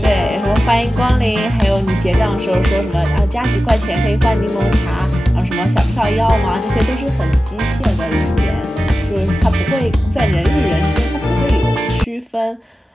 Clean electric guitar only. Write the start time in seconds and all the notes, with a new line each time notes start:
0.03 A#3 D#4 G4 C5
0.17 muted clean electric guitar stroke
0.29 muted clean electric guitar stroke
0.42 A#3 D#4 G4 D5
0.55 A#3 D#4 G4 C5
0.69 muted clean electric guitar stroke
0.83 muted clean electric guitar stroke
0.96 A#3 D#4 G4 C5
1.23 muted clean electric guitar stroke
1.35 A#3 D#4 G4 C5
1.48 muted clean electric guitar stroke
1.74 muted clean electric guitar stroke
1.87 A#3 D#4 G4 C5
2.00 muted clean electric guitar stroke
2.12 D4 F4 A4 D5
2.26 muted clean electric guitar stroke
2.38 muted clean electric guitar stroke
2.52 D4 F4 A4 D5
2.64 D4 F4 A4 D5
2.78 muted clean electric guitar stroke
2.90 muted clean electric guitar stroke
3.04 D4 F4 A4 D5
3.17 muted clean electric guitar stroke
3.30 muted clean electric guitar stroke
3.43 D4 F4 A4 D5
3.57 muted clean electric guitar stroke
3.69 muted clean electric guitar stroke
3.81 D4 F4 A4 D5
3.94 D4 F4 A4 F5
4.07 muted clean electric guitar stroke
4.21 D4 F4 A4 D5
4.34 muted clean electric guitar stroke
4.46 muted clean electric guitar stroke
4.59 D4 F4 A4 F5
4.72 D4 F4 A4 D5
4.86 muted clean electric guitar stroke
5.00 muted clean electric guitar stroke
5.12 D4 F4 A4 D5
5.38 muted clean electric guitar stroke
5.50 D4 F4 A4 D5
5.64 muted clean electric guitar stroke
5.90 muted clean electric guitar stroke
6.03 D4 F4 A4 D5
6.17 muted clean electric guitar stroke
6.30 A#3 D#4 G4 C5
6.43 muted clean electric guitar stroke
6.56 muted clean electric guitar stroke
6.69 A#3 D#4 G4 C5
6.82 A#3 D#4 G4 C5
6.95 muted clean electric guitar stroke
7.07 muted clean electric guitar stroke
7.19 A#3 D#4 G4 C5
7.32 muted clean electric guitar stroke
7.46 muted clean electric guitar stroke
7.58 A#3 D#4 G4 C5
7.72 muted clean electric guitar stroke
7.85 muted clean electric guitar stroke
7.99 A#3 D#4 G4 C5
8.11 A#3 D#4 G4 D5
8.24 muted clean electric guitar stroke
8.37 D#4 G4 A4 D5
8.50 muted clean electric guitar stroke
8.63 muted clean electric guitar stroke
8.76 D#4 G4 A4 D#5
8.89 D#4 G4 A4 D5
9.02 muted clean electric guitar stroke
9.15 muted clean electric guitar stroke
9.28 D#4 G4 A4 D5
9.41 muted clean electric guitar stroke
9.53 D#4 G4 A4 D5
9.66 D#4 G4 A4 D5
9.79 muted clean electric guitar stroke
10.04 muted clean electric guitar stroke
10.17 D#4 G4 A4 D5
10.31 muted clean electric guitar stroke
10.44 D4 G4 A#4 D5
10.57 muted clean electric guitar stroke
10.70 muted clean electric guitar stroke
10.83 D4 G4 A#4 D5
10.96 D4 G4 A#4 D5
11.09 muted clean electric guitar stroke
11.21 muted clean electric guitar stroke
11.36 A#3 F4 A4 D5
11.48 muted clean electric guitar stroke
11.62 muted clean electric guitar stroke
11.75 A#3 F4 A4 D5
11.88 muted clean electric guitar stroke
12.01 muted clean electric guitar stroke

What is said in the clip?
对，什么欢迎光临，还有你结账的时候说什么啊，加几块钱可以换柠檬茶，然后什么小票要吗？这些都是很机械的语言，就是他不会在人与人之间，他不会有区分。